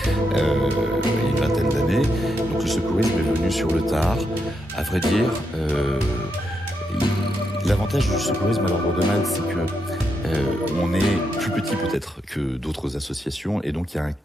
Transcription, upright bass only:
X:1
M:12/8
L:1/8
Q:3/8=60
K:Gmix
V:1 name="Upright bass" clef=bass
G,,,3 A,,,3 B,,,3 C,,3 | D,,3 E,,3 F,,3 G,,3 | D,,3 ^F,,3 E,,3 D,,3 |]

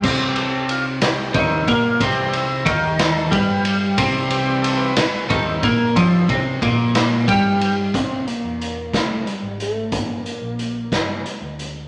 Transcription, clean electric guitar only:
X:1
M:6/8
L:1/8
Q:3/8=61
K:C
V:1 name="Clean electric guitar" clef=bass
C,3 C, _E, _B, | C,2 _E,2 G,2 | C,3 C, _E, _B, | F, C, _B,,2 G,2 |
[K:Cmix] z6 | z6 |]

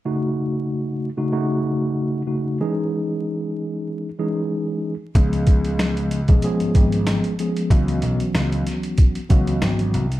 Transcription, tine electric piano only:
X:1
M:4/4
L:1/16
Q:"Swing 16ths" 1/4=94
K:C#m
V:1 name="Tine electric piano"
[C,A,DF]6 z [C,A,DF] [C,A,DF]6 [C,A,DF]2 | [E,G,CDG]8- [E,G,CDG] z [E,G,CDG]4- [E,G,CDG] z | [^E,G,B,CG]6 z [E,G,B,CG] [E,G,B,CG]6 [E,G,B,CG]2 | [E,F,B,CF]8- [E,F,B,CF] z [E,F,B,CF]4- [E,F,B,CF] z |]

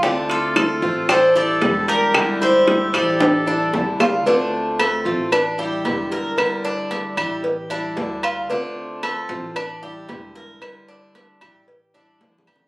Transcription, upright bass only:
X:1
M:4/4
L:1/8
Q:1/4=113
K:Dm
V:1 name="Upright bass" clef=bass
D,,3 A,,,3 E,,,2- | E,,,3 A,,,3 D,,2 | D,,3 A,,,3 E,,,2 | z3 A,,,3 D,,2 |
z3 A,,,3 E,,,2 | z3 A,,,3 A,,,2 |]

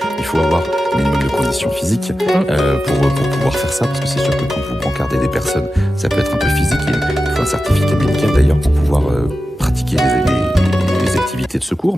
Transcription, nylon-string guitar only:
X:1
M:6/8
L:1/8
Q:3/8=63
K:F#mix
V:1 name="Nylon-string guitar"
[G,FGc] [FGc] [FGc] G, [FGc] [FGc] | F, [FAc] [FAc] C, [Fc] [Fc] | C, [FAc] [FAc] C, [FAc] [FAc] | =G, [=D=GB] [GB] =D, [FGB] [FGB] |
=D, [F=GB] [FGB] D, [FGB] [FGB] | B, [FBd] [FBd] F, [FBd] [FBd] |]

